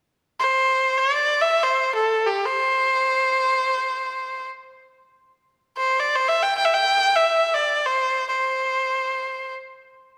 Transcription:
erhu
0.40 C5
0.98 C#5
1.15 D5
1.41 E5
1.63 C5
1.95 A4
2.26 G4
2.45 C5
5.77 C5
6.00 D5
6.15 C5
6.28 E5
6.43 G5
6.58 G5
6.65 E5
6.74 G5
7.15 E5
7.54 D5
7.85 C5
8.29 C5

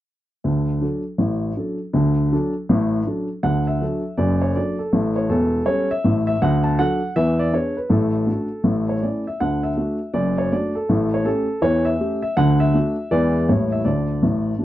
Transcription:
upright piano
0.44 D2 D3
0.81 F#3 D4 A4
1.18 A1 A2
1.57 F#3 D4 A4
1.93 D2 D3
2.32 F#3 D4 A4
2.69 A1 A2
3.06 F#3 D4 A4
3.43 D2 D3 F#5
3.67 E5
3.81 F#3 D4 A4
4.18 F#1 F#2 D5
4.42 C#5
4.55 F#3 D4 A4 D5
4.79 A4
4.93 A1 A2
5.16 C#5
5.29 E1 E2 A4
5.65 G3 C#4 A4 C#5
5.91 E5
6.04 A1 A2
6.27 E5
6.42 D2 D3 F#5
6.64 A5
6.79 F#3 D4 A4 F#5
7.16 E2 E3 E5
7.39 D5
7.53 B3 D4 G#4 C#5
7.77 B4
7.90 A1 A2 A4
8.27 A3 D4 F#4
8.64 A1 A2
8.89 C#5
9.02 A3 C#4 E4 D5
9.27 E5
9.40 D2 D3 F#5
9.63 E5
9.77 A3 D4 F#4
10.14 F#1 F#2 D5
10.38 C#5
10.52 A3 D4 F#4 D5
10.75 A4
10.89 A1 A2
11.14 C#5
11.25 A3 C#4 G4 A4
11.62 E2 E3 C#5
11.85 E5
12.00 A3 C#4 G4
12.23 E5
12.37 D2 D3 F#5
12.60 E5
12.74 A3 D4 F#4
13.11 E2 E3 G#3 B3 E4 D5
13.49 A1 A2 G3 A#3 E4 C#5
13.72 E5
13.85 D2 D3 D5
14.22 A1 A2
14.59 F#3 A3 D4

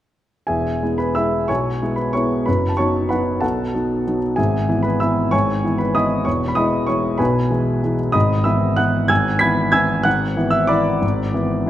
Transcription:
grand piano
0.47 E1 E2 G#4 E5 G#5
0.82 G#3 B3 E4
0.98 B4 B5
1.15 G#3 B3 E4 E5 B5 E6
1.48 B1 B2 C#5 G#5 C#6
1.82 G#3 B3 E4
1.96 B4 B5
2.13 G#3 B3 E4 C#5 C#6
2.46 F#1 F#2 B4 B5
2.69 A5
2.77 F#3 B3 D#4 C#5 A5 C#6
3.09 F#3 B3 D#4 B4 F#5 B5
3.41 B1 B2 A4 F#5 A5
3.74 F#3 B3 D#4
4.07 F#3 B3 D#4
4.36 G#1 G#2 G#4 E5 G#5
4.69 E3 B3 E4
4.83 B4 B5
5.00 E3 B3 E4 E5 B5 E6
5.31 G#1 G#2 C#5 G#5 C#6
5.64 E3 B3 E4
5.78 B4 B5
5.95 E3 B3 E4 D#5 B5 D#6
6.25 E1 E2 C#5 C#6
6.48 B5
6.55 E3 G#3 E4 D#5 B5 D#6
6.87 E3 G#3 E4 C#5 C#6
7.18 B1 B2 B4 G#5 B5
7.50 E3 G#3 E4
7.83 E3 G#3 E4
8.12 G#1 G#2 D#5 B5 D#6
8.44 E3 B3 E4 E5 B5 E6
8.76 E3 B3 E4 F#5 F#6
9.08 G#1 G#2 G#5 E6 G#6
9.39 E3 B3 E4 B5 G#6 B6
9.72 E3 B3 E4 G#5 E6 G#6
10.03 G#1 G#2 F#5 F#6
10.36 E3 B3 E4
10.51 E5 E6
10.67 E3 B3 E4 D5 B5 D6
11.02 G#1 G#2
11.34 E3 B3 E4
11.66 E3

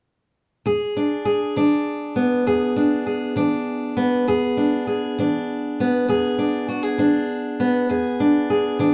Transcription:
steel-string acoustic guitar
0.66 E2 G#4
0.97 D4
1.25 G#4
1.56 E3 D4
2.16 B3
2.47 E2 G#4
2.76 D4
3.07 G#4
3.36 E3 D4
3.97 B3
4.28 E2 G#4
4.57 D4
4.87 G#4
5.18 E3 D4
5.80 B3
6.08 E2 G#4
6.38 D4
6.69 F#4
6.83 G#4
6.98 E3 D4
7.60 B3
7.89 E2 G#4
8.20 D4
8.50 G#4
8.79 E3 D4

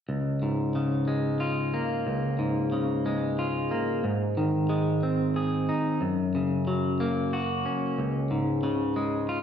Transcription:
clean electric guitar
0.09 C#2
0.42 G#2
0.75 C#3
1.08 G#3
1.40 F4
1.74 A#3
2.07 C#2
2.39 G#2
2.72 C#3
3.06 G#3
3.39 F4
3.71 A#3
4.04 G#2
4.37 D#3
4.69 G#3
5.03 C4
5.36 G#4
5.69 D#4
6.01 F#2
6.35 C#3
6.67 F#3
7.00 A#3
7.33 F#4
7.66 C#4
7.98 C#2
8.31 G#2
8.63 C#3
8.96 G#3
9.29 F4

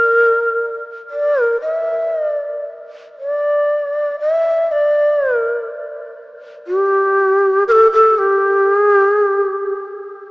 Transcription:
shakuhachi
Already playing: A#4
1.10 D5
1.42 A#4
1.62 E5
2.15 D#5
2.28 D5
3.19 D5
4.20 E5
4.71 D5
5.36 A#4
6.67 G4
7.68 A4 A#4
7.93 A4
8.18 G4
8.76 G#4
8.92 G4
9.09 G#4
9.25 G4

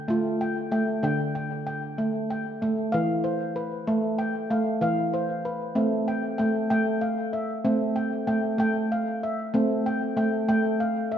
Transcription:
handpan
Already playing: G5
0.08 A3 F4
0.41 G5
0.72 A3 G5
1.03 D3 G5
1.35 G5
1.67 G5
1.98 A3
2.30 G5
2.62 A3
2.92 E3 F5
3.24 C5
3.56 B4
3.87 A3
4.18 G5
4.50 A3 F5
4.81 E3 F5
5.14 C5
5.45 B4
5.75 A3 C4
6.08 G5
6.38 A3 G5
6.70 A3 G5
7.01 F5
7.33 E5
7.65 A3 C4
7.96 G5
8.27 A3 G5
8.58 A3 G5
8.92 F5
9.23 E5
9.54 A3 C4
9.86 G5
10.17 A3 G5
10.48 A3 G5
10.80 F5
11.12 E5

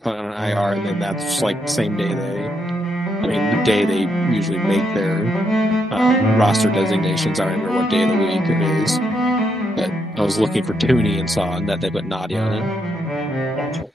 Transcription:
cello
0.38 A2
0.63 G3
0.87 F3
1.00 E3
1.13 D3
1.38 C3
1.62 D3
1.74 E3
1.87 F3
2.11 C3
2.36 D3
2.47 E3
2.58 F3
2.82 F3
3.06 G3
3.20 A3
3.32 D3
3.56 B3
3.80 A3
3.94 G3
4.04 F3
4.28 E3
4.52 F3
4.64 G3
4.75 A3
4.99 E3
5.23 F3
5.34 G3
5.46 A3
5.70 A3
5.96 B3
6.10 C4
6.22 A2
6.48 A3
6.72 G3
6.84 F#3
6.96 E3
7.20 D#3
7.43 G3
7.56 A3
7.66 B3
7.90 A3
8.15 G3
8.27 F#3
8.40 E3
8.64 D#3
8.88 B3
9.01 A3
9.12 B3
9.38 A3
9.63 G3
9.76 F#3
9.88 E3
10.15 D#3
10.41 F#3
10.68 E2 E3
12.32 A2
12.57 G3
12.83 F3
12.95 E3
13.06 D3
13.31 C3
13.57 D3
13.70 E3

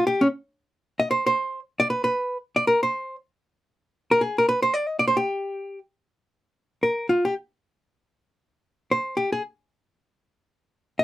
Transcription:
hollow-body jazz guitar
0.07 G4
0.21 C#4
1.00 D#5
1.11 C5
1.27 C5
1.80 D5
1.90 B4
2.04 B4
2.56 D5
2.67 A#4
2.83 C5
4.11 A#4
4.21 G#4
4.38 A#4
4.49 B4
4.62 C5
4.74 D5
4.88 D#5
4.99 D5
5.08 C5
5.17 G4
6.83 A#4
7.09 F4
7.25 G4
8.91 C5
9.17 G4
9.32 G#4
10.99 D#5

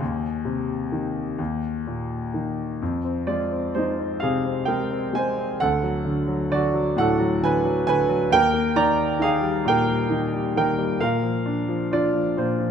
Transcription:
grand piano
Already playing: G#4 C#5 F5 G#5
0.00 D#2
0.45 C3
0.92 D#3
1.38 D#2
1.87 A#2
2.34 D#3
2.82 F2
3.04 C4
3.27 G#3 F4 D5
3.51 C4
3.75 G#3 D#4 C5
3.98 C4
4.20 C3 G#4 F5
4.45 C4
4.65 G#3 A#4 G5
4.91 C4
5.13 G#3 G#5
5.18 C5
5.38 C4
5.60 D2 A4 F#5
5.83 F#3
6.05 D3
6.28 F#3
6.50 D3 F#4 D5
6.73 F#3
6.97 A2 A4 F#5
7.20 F#3
7.41 D3 B4 G#5
7.64 F#3
7.87 D3 B4 G#5
8.09 F#3
8.30 D#2 A#4 G5
8.54 A#3
8.76 D#3 D5 A#5
9.19 D#3 G#4 F5
9.41 G3
9.65 A#2 G5
9.69 A#4
9.89 G3
10.10 D#3
10.34 G3
10.56 D#3 A#4 G5
10.78 G3
11.00 A#2 A#4 F5
11.22 F3
11.46 D4
11.68 F3
11.91 D4 F4 D5
12.13 F3
12.37 A#2 F4 C5
12.59 F3

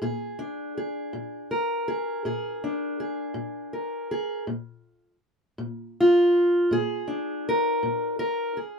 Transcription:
steel-string acoustic guitar
0.02 A#2 G#4
0.39 D4
0.77 G#4
1.13 A#2
1.51 A#4
1.88 G#4
2.25 A#2 G#4
2.64 D4
3.00 G#4
3.34 A#2
3.73 A#4
4.11 G#4
4.47 A#2
5.58 A#2
6.00 F4
6.71 A#2 G#4
7.08 D4
7.49 A#4
7.83 A#2
8.19 A#4
8.57 G#4

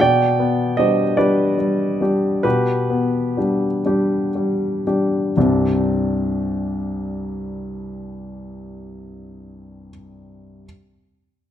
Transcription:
grand piano
0.00 B2 D5 G5
0.39 B3
0.77 G3 D4 G4 C5 D#5
1.17 G3 D4 G4 B4 D5
1.58 G3
2.01 G3 D4 G4
2.43 B2 G4 B4
2.90 B3
3.37 G3 D4 G4
3.86 G3 D4 G4
4.35 G3
4.87 G3 D4 G4
5.37 C2 G2 G3 C4 D4 G4

